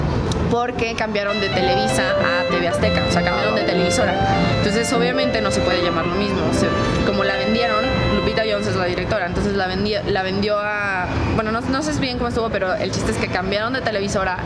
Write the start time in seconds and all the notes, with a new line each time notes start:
1.28 E5
1.52 F#5
1.58 C2 C3 G3 B3 E4 G4 C5 G5
1.88 C3 G3 B3 E4 G4 C5 E5
2.07 B4 D5
2.19 G1 C3 G3 B3 E4 G4 C5 E5
2.48 C3 G3 B3 E4 G4 C5
2.69 B4 D5
2.79 F2 F3 C4 E4 A4 C5 E5
3.09 F3 C4 E4 A4 C5 F5
3.40 C2 F3 C4 E4 A4 C5 E5
3.58 E4 F4 A4 C5 D5 F5
3.70 F3 C4 E4 A4 C5 F5
4.00 G2 C3 F3 C4 D4 F4 G4 C5 D5 G5
4.31 C3 F3 C4 D4 G4 D5 F5
4.51 C5 E5
4.61 D2 C3 F3 C4 D4 G4 D5 F5
4.91 C3 F3 C4 D4 F4 G4 C5
5.12 A4 D5
5.22 C2 C3 G3 B3 E4 G4 C5 E5
5.52 C3 G3 B3 E4 G4
5.70 C4 E4 G4 C5 E5
5.82 G1 C3 G3 B3 E4 G4 D5
6.01 C5
6.13 C3 G3 B3 E4 G4 C5
6.30 C3
6.37 G3
6.42 C2 B2 C3 G3 E4 G4 C5 E5
6.49 E4
6.55 D5
6.62 D5
6.92 E5
7.34 G5
7.53 E5
7.83 G5
7.95 C6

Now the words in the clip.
Porque cambiaron de Televisa a TV Azteca, o sea, cambiaron ah, de televisora. Entonces, obviamente no se puede llamar lo mismo. como la vendieron, Lupita Jones es la directora, entonces la vendió, la vendió a. Bueno, no, no sé bien cómo estuvo, pero el chiste es que cambiaron de televisora